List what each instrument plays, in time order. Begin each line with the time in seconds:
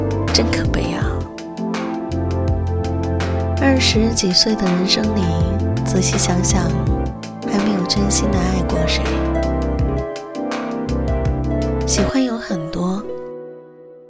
Already playing: fingered electric bass G1, analog polysynth E3 A#3 C4 D4 A4, analog synth pad E4 D5 A5 C6
0.11 closed hi-hat
0.27 fingered electric bass E2, analog polysynth E3 A#3 C4 D4 E4, clap, closed hi-hat
0.47 fingered electric bass G1, closed hi-hat
0.63 fingered electric bass A#1, analog polysynth E3 A#3 C4 D4 G4, kick, closed hi-hat
0.84 closed hi-hat
1.00 fingered electric bass F1, analog polysynth F3 A3 C4 E4 G4, analog synth pad F3 E5 G5 A5, kick, closed hi-hat
1.21 closed hi-hat
1.38 closed hi-hat
1.56 analog polysynth F3 A3 C4 E4 G4, closed hi-hat
1.75 clap, closed hi-hat
1.94 closed hi-hat
2.11 fingered electric bass F1, analog polysynth F3 A3 C4 E4 G4, closed hi-hat
2.31 closed hi-hat
2.48 kick, closed hi-hat
2.67 analog polysynth F3 A3 C4 E4 A4, closed hi-hat
2.84 fingered electric bass F1, closed hi-hat
3.03 closed hi-hat
3.20 analog polysynth F3 A3 C4 E4 G4, clap, closed hi-hat
3.40 closed hi-hat
3.56 analog polysynth F3 A3 C4 E4 G4, closed hi-hat
3.77 closed hi-hat
3.93 fingered electric bass F1, analog polysynth F3 A3 C4 E4 G4, kick, closed hi-hat
4.13 closed hi-hat
4.31 closed hi-hat
4.48 analog polysynth F3 A3 C4 E4 G4, closed hi-hat
4.67 clap, closed hi-hat
4.86 closed hi-hat
5.02 fingered electric bass F1, analog polysynth F3 A3 C4 E4 G4, closed hi-hat
5.23 closed hi-hat
5.40 kick, closed hi-hat
5.58 analog polysynth F3 A3 C4 E4 A4, closed hi-hat
5.76 fingered electric bass C2, closed hi-hat
5.96 closed hi-hat
6.12 analog polysynth F3 A3 C4 E4 G4, clap, closed hi-hat
6.33 closed hi-hat
6.48 analog polysynth F3 A3 C4 E4 G4, kick, closed hi-hat
6.69 closed hi-hat
6.86 fingered electric bass C2, analog polysynth E3 A#3 C4 D4 G4, analog synth pad E4 D5 G5 C6, kick, closed hi-hat
7.06 closed hi-hat
7.23 closed hi-hat
7.41 analog polysynth E3 A#3 C4 D4 G4, closed hi-hat
7.60 clap, closed hi-hat
7.79 closed hi-hat
7.95 fingered electric bass C2, analog polysynth E3 A#3 C4 D4 G4, closed hi-hat
8.15 closed hi-hat
8.33 kick, closed hi-hat
8.51 analog polysynth E3 A#3 C4 D4 A4, closed hi-hat
8.69 fingered electric bass C2, closed hi-hat
8.89 closed hi-hat
9.05 analog polysynth E3 A#3 C4 D4 E4, clap, closed hi-hat
9.25 closed hi-hat
9.42 analog polysynth E3 A#3 C4 D4 G4, closed hi-hat
9.62 closed hi-hat
9.78 fingered electric bass C2, analog polysynth E3 A#3 C4 D4 G4, kick, closed hi-hat
9.98 closed hi-hat
10.16 closed hi-hat
10.34 analog polysynth E3 A#3 C4 D4 G4, closed hi-hat
10.52 clap, closed hi-hat
10.71 closed hi-hat
10.88 fingered electric bass C2, analog polysynth E3 A#3 C4 D4 G4, closed hi-hat
11.08 kick, closed hi-hat
11.25 fingered electric bass C2, kick, closed hi-hat
11.43 analog polysynth E3 A#3 C4 D4 A4, closed hi-hat
11.62 closed hi-hat
11.81 closed hi-hat
11.98 analog polysynth E3 A#3 C4 D4 E4, clap, closed hi-hat